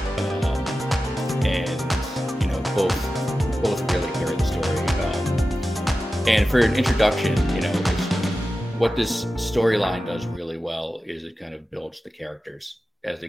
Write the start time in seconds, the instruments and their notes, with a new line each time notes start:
Already playing: analog synth bass G1, string section D3 G3 A3 B3 G4, tine electric piano G3 B3 D4 A4
0.05 synth arpeggio sound B3, grand piano B4 D5, closed hi-hat
0.17 analog synth bass G2, tine electric piano A#3 D#4 G4 C5, synth arpeggio sound D4, open hi-hat
0.30 analog synth bass G2, synth arpeggio sound G4, closed hi-hat
0.42 analog synth bass C2, string section D#3 A#3 C4, synth arpeggio sound A#3, grand piano G4 A#4, kick, closed hi-hat, cabasa
0.55 synth arpeggio sound C4, closed hi-hat, cabasa
0.67 analog synth bass C3, synth arpeggio sound D#4, clap, open hi-hat, high tom
0.80 analog synth bass C3, synth arpeggio sound G4, grand piano G4 A#4, closed hi-hat, cabasa
0.92 analog synth bass C2, synth arpeggio sound A#3, kick, clap, closed hi-hat, cabasa
1.04 grand piano C4 A4, synth arpeggio sound C4, closed hi-hat, cabasa
1.17 analog synth bass C3, tine electric piano A#3 D#4 G4 C5, synth arpeggio sound D#4, open hi-hat
1.29 analog synth bass C3, synth arpeggio sound G4, closed hi-hat, high tom, cabasa
1.42 analog synth bass C2, synth arpeggio sound A#3, grand piano C4 A4, kick, closed hi-hat, cabasa
1.54 synth arpeggio sound C4, closed hi-hat, cabasa
1.66 analog synth bass C3, synth arpeggio sound D#4, open hi-hat
1.79 analog synth bass C3, synth arpeggio sound G4, grand piano G4 A#4, closed hi-hat, cabasa
1.91 analog synth bass C2, synth arpeggio sound A#3, kick, clap, closed hi-hat, cabasa
2.04 synth arpeggio sound C4, closed hi-hat, cabasa
2.16 analog synth bass C3, tine electric piano A#3 D#4 G4 C5, synth arpeggio sound D#4, open hi-hat
2.28 analog synth bass C3, synth arpeggio sound G4, closed hi-hat, cabasa
2.41 analog synth bass C2, synth arpeggio sound A#3, string section F4, kick, closed hi-hat, cabasa
2.53 synth arpeggio sound C4, closed hi-hat, cabasa
2.65 analog synth bass C3, synth arpeggio sound D#4, grand piano G4 A#4, clap, open hi-hat
2.78 analog synth bass C3, synth arpeggio sound G4, closed hi-hat, cabasa
2.90 analog synth bass C2, synth arpeggio sound A#3, kick, clap, closed hi-hat, cabasa
3.03 synth arpeggio sound C4, grand piano G4 A#4, closed hi-hat, cabasa
3.15 analog synth bass C3, tine electric piano A#3 D#4 G4 C5, synth arpeggio sound D#4, open hi-hat
3.28 analog synth bass C3, synth arpeggio sound G4, closed hi-hat, high tom, cabasa
3.40 analog synth bass C2, synth arpeggio sound A#3, grand piano C4 A4, kick, closed hi-hat, cabasa
3.53 synth arpeggio sound C4, closed hi-hat, cabasa
3.65 analog synth bass C3, synth arpeggio sound D#4, grand piano D#4 G4, open hi-hat
3.77 analog synth bass C3, synth arpeggio sound G4, closed hi-hat, cabasa
3.90 analog synth bass C2, synth arpeggio sound A#3, kick, clap, closed hi-hat, cabasa
4.02 synth arpeggio sound C4, grand piano G4 A#4, closed hi-hat, cabasa
4.14 analog synth bass C3, tine electric piano G3 C4 F4 C5, synth arpeggio sound D#4, open hi-hat
4.27 analog synth bass C3, synth arpeggio sound G4, closed hi-hat, cabasa
4.39 analog synth bass F1, string section G3, synth arpeggio sound C4, grand piano D#4 G4, kick, closed hi-hat, cabasa
4.52 synth arpeggio sound F4, closed hi-hat, cabasa
4.64 analog synth bass F2, synth arpeggio sound G4, clap, open hi-hat, high tom
4.76 analog synth bass F2, grand piano D#4 G4, synth arpeggio sound C5, closed hi-hat, cabasa
4.89 analog synth bass F1, synth arpeggio sound C4, kick, clap, closed hi-hat, cabasa
5.01 grand piano D4 F4, synth arpeggio sound F4, closed hi-hat, cabasa
5.13 analog synth bass F2, tine electric piano G3 C4 F4 C5, synth arpeggio sound G4, open hi-hat
5.26 analog synth bass F2, synth arpeggio sound C5, closed hi-hat, high tom, cabasa
5.38 analog synth bass F1, synth arpeggio sound C4, grand piano D4 F4, kick, closed hi-hat, cabasa
5.51 synth arpeggio sound F4, closed hi-hat, cabasa
5.63 analog synth bass F2, synth arpeggio sound G4, open hi-hat
5.75 analog synth bass F2, grand piano D#4 G4, synth arpeggio sound C5, closed hi-hat, cabasa
5.88 analog synth bass F1, synth arpeggio sound C4, kick, clap, closed hi-hat, cabasa
6.00 synth arpeggio sound F4, closed hi-hat, cabasa
6.12 analog synth bass F2, tine electric piano G3 C4 F4 C5, synth arpeggio sound G4, open hi-hat
6.25 analog synth bass F2, synth arpeggio sound C5, closed hi-hat, cabasa
6.37 analog synth bass G1, string section D3 A3 B3 G4, synth arpeggio sound A3, kick, closed hi-hat, cabasa
6.50 synth arpeggio sound B3, closed hi-hat, cabasa
6.62 analog synth bass G2, grand piano B3 G4, synth arpeggio sound D4, kick, clap, open hi-hat, high tom
6.75 analog synth bass G2, synth arpeggio sound G4, closed hi-hat, cabasa
6.87 analog synth bass G1, synth arpeggio sound A3, kick, clap, closed hi-hat, cabasa
6.99 synth arpeggio sound B3, grand piano B3 G4, closed hi-hat, cabasa
7.12 analog synth bass G2, tine electric piano G3 B3 D4 A4, synth arpeggio sound D4, clap, open hi-hat
7.24 analog synth bass G2, synth arpeggio sound G4, closed hi-hat, high tom, cabasa
7.37 analog synth bass G1, synth arpeggio sound A3, grand piano D4 F4, kick, snare, closed hi-hat, cabasa
7.49 synth arpeggio sound B3, snare, closed hi-hat, cabasa
7.61 analog synth bass G2, grand piano B3 D4, synth arpeggio sound B3, open hi-hat
7.74 analog synth bass G2, synth arpeggio sound B3, snare, closed hi-hat, cabasa
7.86 analog synth bass G1, synth arpeggio sound B3, kick, snare, clap, closed hi-hat, cabasa
7.99 grand piano G3 B3, synth arpeggio sound B3, snare, closed hi-hat, cabasa
8.11 analog synth bass G2, tine electric piano F3 A#3 D4 A#4, synth arpeggio sound A4, snare, open hi-hat
8.23 analog synth bass G2, synth arpeggio sound D4, snare, closed hi-hat, cabasa
8.36 analog synth bass A#1, string section F3 A#3 D4, grand piano A#4, crash, cabasa
8.48 cabasa
8.61 analog synth bass A#2
8.73 analog synth bass A#2, grand piano A#4, cabasa
8.85 analog synth bass A#1, clap, cabasa
8.98 grand piano A4, cabasa
9.10 analog synth bass A#2, tine electric piano F3 A#3 D4 A#4
9.23 analog synth bass A#2, cabasa
9.35 analog synth bass A#1, grand piano A4, cabasa
9.47 cabasa
9.60 analog synth bass A#2
9.72 analog synth bass A#2, grand piano A#4, cabasa
9.85 analog synth bass A#1, clap, cabasa
9.97 cabasa
10.09 analog synth bass A#2, tine electric piano F3 A#3 D4 A#4
10.22 analog synth bass A#2, cabasa
10.34 cabasa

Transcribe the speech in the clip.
um, and you know both both really carry the story. Um, and for an introduction, you know, it's what this storyline does really well is it kind of builds the characters as they